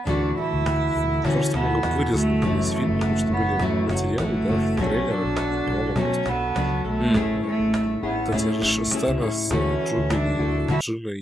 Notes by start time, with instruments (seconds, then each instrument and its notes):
0.05 fingered electric bass D2, nylon-string guitar D3 E3 A3 E4 F#4, mandolin A3, cello D4, cajon bass
0.37 cello E4, mandolin A4
0.53 fingered electric bass D2
0.66 mandolin F#5, cajon slap
0.95 fingered electric bass D2, mandolin A4
1.24 nylon-string guitar D3 E3 A3 E4 F#4, fingered electric bass D3, cello C#4, mandolin E4, cajon bass
1.53 fingered electric bass D2, nylon-string guitar A3 E4 F#4, cello B3, mandolin A4, cajon slap
1.83 fingered electric bass E2, nylon-string guitar E3 A3 E4 F#4, mandolin F#5, cajon slap
2.13 fingered electric bass D2, cello A3, nylon-string guitar A3 E4 F#4, mandolin A4
2.42 fingered electric bass F#1, nylon-string guitar F#2 C#3 E3 A3, mandolin A3, cajon bass
2.46 nylon-string guitar C#4 F#4
2.72 cello A3, mandolin C#5
2.88 fingered electric bass F#1
3.01 mandolin F#5, cajon slap
3.29 fingered electric bass F#1, mandolin C#5
3.33 cello B3
3.59 fingered electric bass F#2, nylon-string guitar F#2 C#3 E3 A3 C#4 F#4, cello A3, mandolin E4, cajon bass
3.88 fingered electric bass F#1, nylon-string guitar A3 C#4 F#4, mandolin C#5, cajon slap
3.92 nylon-string guitar E3, cello F#3
4.18 fingered electric bass G#1, nylon-string guitar E3 A3 C#4 F#4, mandolin F#5, cajon slap
4.22 cello A3
4.48 fingered electric bass F#1, nylon-string guitar E3 A3 C#4 F#4, mandolin C#5
4.77 fingered electric bass B1, nylon-string guitar B2 F#3 A3, mandolin A3, cello C#4, cajon bass
4.82 nylon-string guitar D4 F#4
5.08 cello D4, mandolin A4
5.24 fingered electric bass B1
5.37 mandolin F#5, cajon slap
5.66 fingered electric bass B1, mandolin A4
5.96 nylon-string guitar B2 F#3 A3 D4 F#4, fingered electric bass B2, cello C#4, mandolin D4, cajon bass
6.26 fingered electric bass B1, nylon-string guitar A3 D4 F#4, cello B3, mandolin A4, cajon slap
6.55 fingered electric bass C#2, nylon-string guitar F#3 A3 D4 F#4, mandolin F#5, cajon slap
6.84 fingered electric bass B1, cello A3, mandolin A4
7.14 fingered electric bass A1, nylon-string guitar A3 C#4 E4 G#4, cajon bass
7.44 cello A3, mandolin C#5
7.60 fingered electric bass A1
7.73 mandolin E5, cajon slap
8.03 fingered electric bass A1, cello B3, nylon-string guitar C#4 E4 G#4, mandolin C#5
8.32 fingered electric bass A2, nylon-string guitar A3 C#4 E4 G#4, cello A3, mandolin E4, cajon bass
8.61 fingered electric bass A1, nylon-string guitar E4 G#4, mandolin C#5, cajon slap
8.65 nylon-string guitar C#4
8.91 nylon-string guitar A3 C#4 E4 G#4, mandolin E5, muted fingered electric bass stroke, cajon slap
9.07 fingered electric bass C#2
9.21 fingered electric bass A2, nylon-string guitar C#4 E4 G#4, mandolin C#5
9.51 fingered electric bass D2, nylon-string guitar D3 E3 A3 E4 F#4, mandolin A3, cello C#4, cajon bass
9.81 mandolin A4
9.97 fingered electric bass D2
10.10 cello D4, mandolin E5, cajon slap
10.39 fingered electric bass D2, nylon-string guitar A3 E4 F#4, mandolin A4
10.68 fingered electric bass D3, nylon-string guitar D3 E3 A3 E4 F#4, cello E4, mandolin F#4, cajon bass